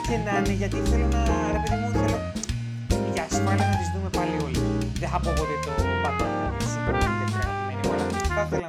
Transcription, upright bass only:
X:1
M:3/4
L:1/8
Q:"Swing" 1/4=146
K:Bbdor
V:1 name="Upright bass" clef=bass
B,,,2 A,,,2 C,,2 | E,,2 A,,2 F,, z | B,,2 A,, z G,,2 | F,,2 E,,2 B,,,2 |
[K:Cm] C,,2 E,,2 F,,2 | G,,2 B,,2 A,,2 | G,,2 F,,2 E,,2 |]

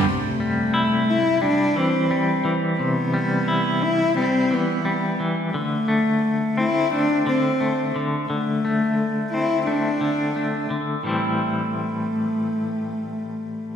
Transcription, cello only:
X:1
M:4/4
L:1/8
Q:1/4=87
K:C
V:1 name="Cello"
A,3 E D C2 z | B,3 E C B,2 z | A,3 E D C2 z | A,3 E D3 z |
A,8 |]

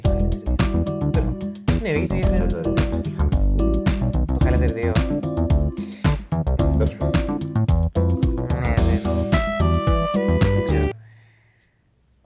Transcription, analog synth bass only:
X:1
M:4/4
L:1/16
Q:1/4=110
K:Ddor
V:1 name="Analog synth bass" clef=bass
E,,,3 B,,, z E,, z D,, B,,,2 z2 E,, z E,, ^F,,, | E,,,3 E,,, E,, E,, z D,, G,,,2 A,,,2 z B,,, B,,, C,, | D,,3 F,, D, D, z E,, D,,2 z2 D, z E,, C,, | D,,3 D,, D, D, z A,, E,,2 F,,2 z B,,, C,, D,, |
E,,2 E,,2 z2 E,,2 E,2 z E,, G,,2 D,,2 |]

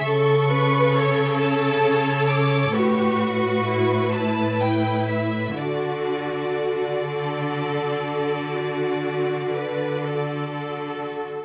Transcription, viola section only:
X:1
M:12/8
L:1/8
Q:3/8=41
K:D
V:1 name="Viola section"
A B A4 F3 E3 | F3 A3 F2 B A3 |]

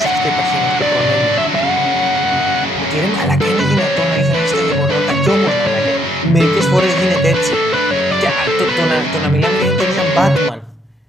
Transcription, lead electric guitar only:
X:1
M:4/4
L:1/16
Q:1/4=160
K:F#m
V:1 name="Lead electric guitar"
f8 d2 d4 e2 | f12 z4 | z4 A2 B2 c2 c4 B2 | A2 c2 B2 c2 A2 d2 c3 z |
z4 A2 B2 c2 c2 c2 B2 | A2 B2 c2 d2 c2 A2 B3 z | z4 A2 B2 c2 c4 B2 |]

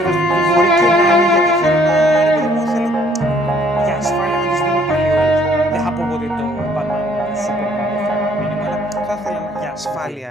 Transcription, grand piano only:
X:1
M:4/4
L:1/8
Q:1/4=71
K:Abmix
V:1 name="Grand piano"
(3A,,, [cea] [cea] (3[cea] [cea] [cea] (3E,, [cea] [cea] (3[cea] [cea] [cea] | (3D,, [dfa] [dfa] (3[dfa] [dfa] [dfa] (3G,,, [Bgb] [Bgb] (3[Bgb] [Bgb] [Bgb] | (3A,,, [dfa] [dfa] (3[dfa] [dfa] [dfa] (3A,,, [cea] [cea] (3[cea] [cea] [cea] |]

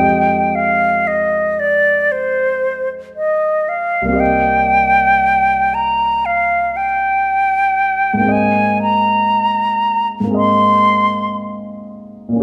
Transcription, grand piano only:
X:1
M:4/4
L:1/8
Q:1/4=58
K:Fm
V:1 name="Grand piano"
[F,,A,CGe]8 | [C,,B,CGe]8 | [A,,B,CAe]4 [A,,B,CAe]4 |]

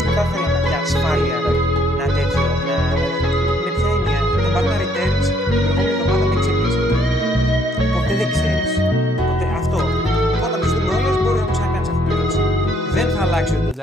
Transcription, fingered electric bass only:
X:1
M:4/4
L:1/16
Q:1/4=105
K:E
V:1 name="Fingered electric bass" clef=bass
E,,,2 z E,,,2 z E,,,3 z E,,,4 F,,,2 | E,,,2 z E,,,2 z E,,,3 z E,,,2 G,,,2 F,,,2- | F,,,2 z F,,,2 z F,,,3 z F,,,4 ^A,,,2 | B,,,2 z B,,,2 z B,,,2 B,,2 D,,2 z F,, B,,2 |
E,,,3 E,,,3 G,,,3 z E,,,2 F,,,2 F,,,2 | E,,,3 E,,,3 F,,,3 z E,,,2 F,,,2 G,,,2 |]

